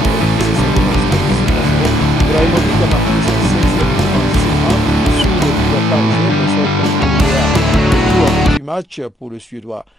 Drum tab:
CC |--------|--------|--------|--------|
HH |o-o-o-o-|o-o-o-o-|o-o-o-o-|o-o-o-o-|
SD |--o---o-|--o---o-|--o---o-|--o---o-|
FT |--------|--------|--------|--------|
BD |o---oo--|o---oo--|o---oo--|o---oo--|

CC |--------|xxxxxxxx|
HH |--------|--------|
SD |------o-|--o---o-|
FT |-------o|--------|
BD |--------|o--oo--o|